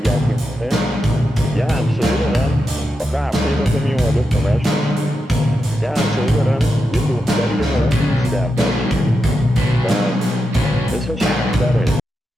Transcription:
0.05 picked electric bass B1, kick, closed hi-hat
0.38 picked electric bass B1, closed hi-hat
0.71 picked electric bass B1, snare, closed hi-hat
1.04 picked electric bass B1, kick, closed hi-hat
1.36 picked electric bass B1, kick, closed hi-hat
1.69 picked electric bass A1, kick, closed hi-hat
2.02 picked electric bass C#2, snare, closed hi-hat
2.34 picked electric bass D2, kick, closed hi-hat
2.67 picked electric bass D2, closed hi-hat
3.00 picked electric bass D2, closed hi-hat
3.32 picked electric bass D2, snare, closed hi-hat
3.66 picked electric bass B2, kick, closed hi-hat
3.98 picked electric bass D2, kick, closed hi-hat
4.31 picked electric bass D2, kick, closed hi-hat
4.64 picked electric bass D3, snare, closed hi-hat
4.97 closed hi-hat
5.30 picked electric bass A1, kick, closed hi-hat
5.63 picked electric bass A1, closed hi-hat
5.95 picked electric bass A1, snare, closed hi-hat
6.28 picked electric bass A1, kick, closed hi-hat
6.61 picked electric bass A1, kick, closed hi-hat
6.94 picked electric bass G1, kick, closed hi-hat
7.26 picked electric bass A1, snare, closed hi-hat
7.58 picked electric bass C#2, snare
7.76 floor tom
7.91 picked electric bass B1, overdriven electric guitar B2 F#3 B3, kick, closed hi-hat
8.25 picked electric bass B1, overdriven electric guitar B2 F#3, closed hi-hat
8.58 picked electric bass B1, overdriven electric guitar B2 F#3 B3, snare, closed hi-hat
8.90 picked electric bass A2, overdriven electric guitar B2 F#3, kick, closed hi-hat
9.24 picked electric bass B1, overdriven electric guitar B2 F#3, kick, closed hi-hat
9.56 picked electric bass B1, overdriven electric guitar B2 F#3 B3, kick, closed hi-hat
9.89 picked electric bass B2, overdriven electric guitar B2 F#3, snare, closed hi-hat
10.21 overdriven electric guitar B2 F#3, snare, closed hi-hat
10.54 picked electric bass B1, overdriven electric guitar B2 F#3 B3, kick, closed hi-hat
10.88 picked electric bass B1, overdriven electric guitar B2 F#3, closed hi-hat
11.20 picked electric bass B1, overdriven electric guitar B2 F#3 B3, snare, closed hi-hat
11.53 picked electric bass B1, overdriven electric guitar B2 F#3, kick, closed hi-hat
11.87 picked electric bass B1, overdriven electric guitar B2 F#3, kick, closed hi-hat

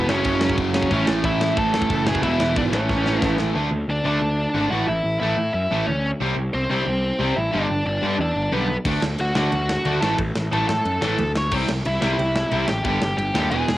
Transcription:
0.09 picked electric bass F#1, overdriven electric guitar F#2 C#3 F#3, lead electric guitar C#4 C#5, snare
0.24 picked electric bass F#1, kick, crash
0.41 snare
0.49 kick
0.57 picked electric bass F#1, kick, crash
0.74 lead electric guitar C#4 C#5, snare
0.82 kick
0.91 picked electric bass A1, overdriven electric guitar A2 E3 A3, kick, crash
1.07 picked electric bass A1, snare
1.24 picked electric bass A1, lead electric guitar E4 E5, kick, crash
1.41 snare
1.57 picked electric bass A1, lead electric guitar A4 A5, kick, crash
1.74 snare
1.82 kick
1.90 picked electric bass F#1, kick, crash
2.06 overdriven electric guitar A2 E3 A3, lead electric guitar G#4 G#5, snare
2.15 kick
2.23 picked electric bass E1, overdriven electric guitar E2 B2 E3, lead electric guitar E4 E5, kick, crash
2.40 picked electric bass E1, snare
2.56 picked electric bass G#1, lead electric guitar D4 D5, kick, crash
2.71 picked electric bass A1, overdriven electric guitar A2 E3, lead electric guitar C#4 C#5, snare
2.75 overdriven electric guitar A3
2.89 picked electric bass A1, kick, snare
3.06 snare
3.20 picked electric bass A1, lead electric guitar B4, kick, snare
3.38 snare
3.55 picked electric bass D2, overdriven electric guitar D3 A3 D4
3.71 picked electric bass D2
3.88 picked electric bass D2, lead electric guitar D4 D5
4.05 picked electric bass D2, overdriven electric guitar D3 A3 D4, lead electric guitar D4 D5
4.22 picked electric bass D2
4.54 picked electric bass G#1, overdriven electric guitar D3 A3 D4
4.70 picked electric bass A1, overdriven electric guitar A2 E3 A3, lead electric guitar F#4 F#5
4.87 picked electric bass A1, lead electric guitar E4 E5
5.04 picked electric bass A1
5.20 picked electric bass A1, overdriven electric guitar A2 E3 A3, lead electric guitar E4 E5
5.37 picked electric bass A2
5.53 picked electric bass F#2, lead electric guitar E4 E5
5.71 picked electric bass A1, overdriven electric guitar A2 E3 A3
5.86 picked electric bass D2, lead electric guitar C#4 C#5
6.20 picked electric bass C2, overdriven electric guitar C3 G3 C4
6.36 picked electric bass C2
6.54 picked electric bass C2, lead electric guitar C4 C5
6.70 picked electric bass C2, overdriven electric guitar C3 G3 C4, lead electric guitar C4 C5
6.86 picked electric bass C2
7.19 picked electric bass C2, overdriven electric guitar C3 G3 C4
7.36 picked electric bass A1, lead electric guitar E4 E5
7.52 picked electric bass G1, overdriven electric guitar G2 D3 G3, lead electric guitar D4 D5
7.70 picked electric bass G1
7.86 picked electric bass G1, lead electric guitar D4 D5
8.02 overdriven electric guitar G2 D3 G3, picked electric bass G2
8.19 picked electric bass E2, lead electric guitar D4 D5
8.36 picked electric bass G1
8.52 picked electric bass B1, overdriven electric guitar G2 D3 G3, lead electric guitar B3 B4
8.85 picked electric bass D2, overdriven electric guitar D3 A3 D4, kick, crash
9.02 picked electric bass D2, snare
9.19 picked electric bass D2, lead electric guitar F#4 F#5, ride
9.35 picked electric bass D2, overdriven electric guitar D3 A3 D4, lead electric guitar F#4 F#5, snare
9.52 picked electric bass D2, ride
9.69 snare
9.85 picked electric bass D2, overdriven electric guitar D3 A3 D4, ride
10.01 picked electric bass A1, overdriven electric guitar A2 E3 A3, lead electric guitar A4 A5, snare
10.18 picked electric bass A1, kick, ride
10.35 picked electric bass A1, snare
10.52 picked electric bass A1, overdriven electric guitar A2 E3 A3, lead electric guitar A4 A5, ride
10.68 picked electric bass A2, lead electric guitar A4 A5, snare
10.85 picked electric bass F#2, ride
11.02 picked electric bass A1, overdriven electric guitar A2 E3 A3, snare
11.18 picked electric bass D2, ride
11.35 lead electric guitar C#5 C#6, snare
11.51 picked electric bass C2, overdriven electric guitar C3 G3 C4, kick, crash
11.69 picked electric bass C2, snare
11.85 picked electric bass C2, lead electric guitar E4 E5, ride
12.02 picked electric bass C2, overdriven electric guitar C3 G3 C4, lead electric guitar E4 E5, snare
12.19 picked electric bass C2, ride
12.36 snare
12.51 picked electric bass C2, overdriven electric guitar C3 G3 C4, ride
12.68 picked electric bass A1, lead electric guitar G4 G5, snare
12.84 picked electric bass G1, overdriven electric guitar G2 D3 G3, lead electric guitar G4 G5, kick, ride
13.02 picked electric bass G1, snare
13.17 picked electric bass G1, lead electric guitar G4 G5, ride
13.34 picked electric bass D#2, overdriven electric guitar G2 D3 G3, snare
13.51 picked electric bass E1, overdriven electric guitar E2 B2 E3, lead electric guitar G#4 G#5, ride
13.68 picked electric bass E1, snare

